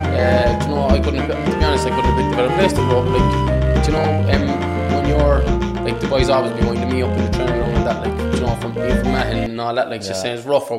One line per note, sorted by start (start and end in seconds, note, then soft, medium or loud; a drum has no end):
0.00 0.41 F2 medium
0.00 0.17 C3 medium
0.00 0.12 D#3 medium
0.00 0.13 D#4 medium
0.00 0.13 D#5 medium
0.00 high bongo medium
0.00 long guiro medium
0.04 0.18 F5 loud
0.04 high conga soft
0.04 high timbale medium
0.17 0.58 F3 medium
0.17 0.29 G#3 medium
0.17 0.30 G#4 medium
0.17 0.30 C5 medium
0.17 0.73 G#5 loud
0.17 high bongo soft
0.17 high conga soft
0.32 0.44 D#3 medium
0.32 0.44 D#4 medium
0.32 0.44 D#5 medium
0.32 high bongo medium
0.32 high conga medium
0.32 high timbale medium
0.32 low timbale medium
0.32 short guiro medium
0.46 0.86 E2 medium
0.46 0.70 G#3 medium
0.46 0.71 G#4 medium
0.46 0.71 B4 medium
0.46 high conga soft
0.46 high timbale medium
0.46 short guiro medium
0.60 high bongo medium
0.60 high conga soft
0.60 low conga medium
0.60 high timbale loud
0.60 long guiro medium
0.75 0.87 G#3 medium
0.75 0.87 G#4 medium
0.75 0.87 B4 medium
0.75 high bongo soft
0.75 high conga soft
0.89 1.56 D#2 medium
0.89 1.13 E3 medium
0.89 1.13 E4 medium
0.89 1.13 E5 medium
0.89 high bongo medium
0.89 low bongo medium
0.89 high conga medium
0.89 high timbale medium
0.89 low timbale medium
0.89 short guiro medium
1.03 high bongo soft
1.03 high conga medium
1.03 high timbale medium
1.03 short guiro medium
1.17 1.26 D3 medium
1.17 1.42 D#3 medium
1.17 1.42 D#4 medium
1.17 1.42 D#5 medium
1.17 1.26 F5 medium
1.17 high bongo medium
1.17 high conga soft
1.17 high timbale medium
1.17 long guiro medium
1.32 1.48 D3 medium
1.32 1.49 F5 medium
1.32 high bongo soft
1.32 high conga soft
1.32 high timbale medium
1.46 1.62 F3 medium
1.46 1.70 G3 medium
1.46 1.70 G4 medium
1.46 1.70 A#4 medium
1.46 1.65 A5 loud
1.46 high bongo medium
1.46 high conga loud
1.46 high timbale medium
1.46 low timbale medium
1.46 short guiro medium
1.60 2.01 D#2 medium
1.60 1.90 G3 medium
1.60 1.90 A#5 loud
1.60 high conga soft
1.60 short guiro medium
1.75 1.87 D#3 medium
1.75 1.87 D#4 medium
1.75 1.88 D#5 medium
1.75 high bongo medium
1.75 high conga soft
1.75 high timbale medium
1.75 long guiro medium
1.89 2.13 G3 medium
1.89 2.30 G3 medium
1.89 2.13 G4 medium
1.89 2.13 A#4 medium
1.89 2.30 A#5 loud
1.89 high bongo soft
1.89 high conga soft
2.04 2.70 D2 medium
2.04 high bongo medium
2.04 low bongo medium
2.04 high conga medium
2.04 high timbale medium
2.04 low timbale medium
2.04 short guiro medium
2.18 2.42 D3 medium
2.18 2.42 D4 medium
2.18 2.42 D5 medium
2.18 high bongo soft
2.18 high conga medium
2.18 short guiro medium
2.32 2.47 D3 medium
2.32 2.47 G#5 loud
2.32 high bongo medium
2.32 high conga soft
2.32 high timbale loud
2.32 long guiro medium
2.47 2.61 D#3 medium
2.47 2.59 F3 medium
2.47 2.59 F4 medium
2.47 2.59 G#4 medium
2.47 2.61 G#5 loud
2.47 high bongo soft
2.61 2.73 D3 medium
2.61 2.68 G#3 medium
2.61 2.73 D4 medium
2.61 2.74 D5 medium
2.61 2.69 A#5 loud
2.61 high bongo medium
2.61 high conga medium
2.61 high timbale medium
2.61 low timbale medium
2.61 short guiro medium
2.75 3.16 G1 loud
2.75 2.99 F3 medium
2.75 3.03 G3 medium
2.75 2.99 F4 medium
2.75 2.99 G4 medium
2.75 3.04 B5 loud
2.75 high conga soft
2.75 high timbale medium
2.75 short guiro medium
2.90 high bongo medium
2.90 high conga soft
2.90 low conga medium
2.90 high timbale medium
2.90 long guiro medium
3.04 3.16 F3 medium
3.04 3.49 G3 medium
3.04 3.17 F4 medium
3.04 3.16 G4 medium
3.04 3.50 B5 loud
3.04 high bongo soft
3.04 high conga soft
3.04 low conga medium
3.18 3.85 C2 loud
3.18 3.42 D3 medium
3.18 3.42 D4 medium
3.18 3.42 D5 medium
3.18 high bongo medium
3.18 low bongo medium
3.18 high conga medium
3.18 high timbale medium
3.18 low timbale medium
3.18 short guiro medium
3.32 high bongo soft
3.32 high conga medium
3.32 high timbale medium
3.32 short guiro medium
3.47 3.61 C3 medium
3.47 3.71 D#3 medium
3.47 3.71 D#4 medium
3.47 3.71 D#5 medium
3.47 3.62 D#5 medium
3.47 high bongo medium
3.47 high timbale medium
3.47 long guiro medium
3.61 3.78 C3 medium
3.61 3.78 D#5 medium
3.61 high bongo soft
3.61 high conga soft
3.61 high timbale medium
3.75 3.91 D#3 medium
3.75 3.99 G3 medium
3.75 3.99 G4 medium
3.75 4.00 A#4 medium
3.75 3.90 G5 medium
3.75 high bongo medium
3.75 high conga medium
3.75 high timbale medium
3.75 low timbale medium
3.75 short guiro medium
3.90 4.30 G2 loud
3.90 4.17 D#3 medium
3.90 4.17 G5 loud
3.90 high conga soft
3.90 short guiro medium
4.04 4.16 D#3 medium
4.04 4.16 D#4 medium
4.04 4.16 D#5 medium
4.04 high bongo medium
4.04 high conga soft
4.04 high timbale medium
4.04 long guiro medium
4.18 4.42 G3 medium
4.18 4.42 G4 medium
4.18 4.42 A#4 medium
4.18 high bongo soft
4.18 high conga soft
4.33 4.99 F2 medium
4.33 4.47 C3 medium
4.33 4.47 D#5 medium
4.33 high bongo medium
4.33 low bongo medium
4.33 high conga medium
4.33 high timbale medium
4.33 low timbale medium
4.33 short guiro medium
4.47 5.43 D3 medium
4.47 4.71 F3 medium
4.47 4.71 F4 medium
4.47 4.71 F5 medium
4.47 5.43 F5 medium
4.47 high bongo soft
4.47 high conga medium
4.47 short guiro medium
4.61 high bongo medium
4.61 high conga soft
4.61 high timbale medium
4.61 long guiro medium
4.75 4.87 A3 medium
4.75 4.88 A4 medium
4.75 4.88 C5 medium
4.75 high bongo soft
4.75 high conga soft
4.89 5.02 F3 medium
4.89 5.02 F4 medium
4.89 5.02 F5 medium
4.89 high bongo medium
4.89 high conga medium
4.89 high timbale medium
4.89 low timbale medium
4.89 short guiro medium
5.03 5.44 C2 medium
5.03 5.27 A3 medium
5.03 5.27 A4 medium
5.03 5.27 C5 medium
5.03 high conga soft
5.03 high timbale medium
5.03 short guiro medium
5.18 high bongo medium
5.18 high conga soft
5.18 low conga medium
5.18 high timbale loud
5.18 long guiro medium
5.32 5.44 A3 medium
5.32 5.44 A4 medium
5.32 5.44 C5 medium
5.32 high bongo soft
5.32 high conga soft
5.46 6.13 A#1 medium
5.46 5.70 F3 medium
5.46 5.70 F4 medium
5.46 5.70 F5 medium
5.46 high bongo medium
5.46 low bongo medium
5.46 high conga medium
5.46 high timbale medium
5.46 low timbale medium
5.46 short guiro medium
5.60 high bongo soft
5.60 high conga medium
5.60 high timbale medium
5.60 short guiro medium
5.75 5.88 F3 medium
5.75 5.88 F4 medium
5.75 5.88 F5 medium
5.75 high bongo medium
5.75 high conga soft
5.75 high timbale medium
5.75 long guiro medium
5.89 6.13 A3 medium
5.89 6.13 A4 medium
5.89 6.13 A#4 medium
5.89 high bongo soft
5.89 high conga soft
5.89 high timbale medium
6.03 high bongo medium
6.03 high conga medium
6.03 high timbale medium
6.03 low timbale medium
6.03 short guiro medium
6.18 6.59 A#2 medium
6.18 6.41 F3 medium
6.18 6.42 F4 medium
6.18 6.42 F5 medium
6.18 6.35 F5 medium
6.18 high conga soft
6.18 short guiro medium
6.32 6.62 D5 medium
6.32 high bongo medium
6.32 high conga soft
6.32 high timbale medium
6.32 long guiro medium
6.46 6.70 A3 medium
6.46 6.71 A4 medium
6.46 6.71 A#4 medium
6.46 high bongo soft
6.46 high conga soft
6.61 7.27 F2 medium
6.61 high bongo medium
6.61 low bongo medium
6.61 high conga medium
6.61 high timbale medium
6.61 low timbale medium
6.61 short guiro medium
6.75 6.99 F3 medium
6.75 6.99 F4 medium
6.75 6.99 F5 medium
6.75 high bongo soft
6.75 high conga medium
6.75 short guiro medium
6.89 high bongo medium
6.89 high conga soft
6.89 high timbale medium
6.89 long guiro medium
7.04 7.28 G#3 medium
7.04 7.28 G#4 medium
7.04 7.28 C5 medium
7.04 high bongo soft
7.18 high bongo medium
7.18 high conga medium
7.18 high timbale medium
7.18 low timbale medium
7.18 short guiro medium
7.32 7.59 A#1 medium
7.32 7.56 F3 medium
7.32 7.57 F4 medium
7.32 7.49 F5 medium
7.32 7.57 F5 medium
7.32 high conga soft
7.32 high timbale medium
7.32 short guiro medium
7.47 7.76 D5 medium
7.47 high bongo medium
7.47 high conga soft
7.47 low conga medium
7.47 high timbale loud
7.47 long guiro medium
7.61 7.75 D2 medium
7.61 7.73 G#3 medium
7.61 7.74 G#4 medium
7.61 7.74 A#4 medium
7.61 high bongo soft
7.61 high conga soft
7.75 8.42 D#2 medium
7.75 7.99 F3 medium
7.75 8.00 F4 medium
7.75 8.00 F5 medium
7.75 high bongo medium
7.75 low bongo medium
7.75 high conga medium
7.75 high timbale medium
7.75 low timbale medium
7.75 short guiro medium
7.90 high bongo soft
7.90 high conga medium
7.90 high timbale medium
7.90 short guiro medium
8.04 8.16 G3 medium
8.04 8.17 G4 medium
8.04 8.17 G5 medium
8.04 high bongo medium
8.04 high conga soft
8.04 high timbale medium
8.04 long guiro medium
8.19 8.42 A#3 medium
8.19 8.42 A#4 medium
8.19 8.42 C5 medium
8.19 high bongo soft
8.19 high conga soft
8.19 high timbale medium
8.32 high bongo medium
8.32 high conga medium
8.32 high timbale medium
8.32 low timbale medium
8.32 short guiro medium
8.47 8.87 A#1 medium
8.47 8.71 G3 medium
8.47 8.71 G4 medium
8.47 8.71 G5 medium
8.47 high conga soft
8.47 short guiro medium
8.61 high bongo medium
8.61 high conga soft
8.61 high timbale medium
8.61 long guiro medium
8.76 8.99 A#3 medium
8.76 9.00 A#4 medium
8.76 9.00 C5 medium
8.76 8.93 D#5 medium
8.76 high bongo soft
8.76 high conga soft
8.89 9.46 A1 medium
8.89 9.04 D5 medium
8.89 high bongo medium
8.89 low bongo medium
8.89 high conga medium
8.89 high timbale medium
8.89 low timbale medium
8.89 short guiro medium
9.04 9.28 G3 medium
9.04 9.28 G4 medium
9.04 9.22 F5 loud
9.04 9.28 G5 medium
9.04 high bongo soft
9.04 high conga medium
9.04 short guiro medium
9.18 9.33 D#5 medium
9.18 high bongo medium
9.18 high conga soft
9.18 high timbale loud
9.18 long guiro medium
9.33 9.46 C4 medium
9.33 9.46 C5 medium
9.33 9.46 D#5 medium
9.33 9.46 F5 medium
9.33 high bongo soft
9.33 high conga soft